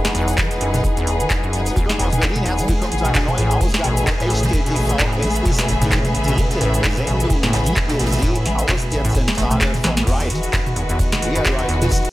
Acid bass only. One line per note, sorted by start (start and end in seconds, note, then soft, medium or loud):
0.05 0.08 E2 loud
0.15 0.39 E2 loud
0.38 0.49 E3 medium
0.61 0.85 F#2 medium
0.84 0.88 E2 loud
0.97 1.22 E2 loud
1.20 1.28 E3 medium
1.43 1.68 F#2 medium
1.66 1.69 E2 loud
1.76 1.87 E2 loud
1.99 2.10 E2 medium
2.22 2.30 E2 medium
2.45 2.60 E2 medium
2.59 2.83 G#3 medium
2.82 2.90 A3 medium
3.05 3.29 B2 medium
3.28 3.31 A2 loud
3.38 3.62 A2 loud
3.61 3.72 A3 medium
3.84 4.09 B2 medium
4.07 4.11 A2 loud
4.20 4.45 A2 loud
4.43 4.51 A3 medium
4.66 4.91 B2 medium
4.89 4.93 A2 loud
4.99 5.24 A2 loud
5.22 5.33 A3 medium
5.45 5.70 B2 medium
5.69 5.73 A2 loud
5.82 6.06 A2 loud
6.05 6.13 A3 medium
6.28 6.52 B2 medium
6.51 6.54 A2 loud
6.61 6.85 A2 loud
6.84 6.95 A3 medium
7.07 7.31 B2 medium
7.30 7.34 A2 loud
7.43 7.68 A2 loud
7.66 7.74 A3 medium
7.89 8.14 B2 medium
8.12 8.16 A2 loud
8.22 8.47 A2 loud
8.46 8.56 A3 medium
8.69 8.93 B2 medium
8.92 8.96 A2 loud
9.05 9.29 A2 loud
9.28 9.36 A3 medium
9.38 9.45 A3 medium
9.51 9.75 A3 medium
9.74 9.82 A2 medium
9.84 9.91 E3 loud
10.07 10.32 E2 loud
10.30 10.41 E3 medium
10.53 10.60 F#2 medium
10.76 10.83 E2 medium
10.89 11.14 E2 loud
11.12 11.21 E3 medium
11.35 11.41 F#2 medium
11.58 11.64 E2 medium
11.68 11.93 E2 loud
11.92 12.02 E3 medium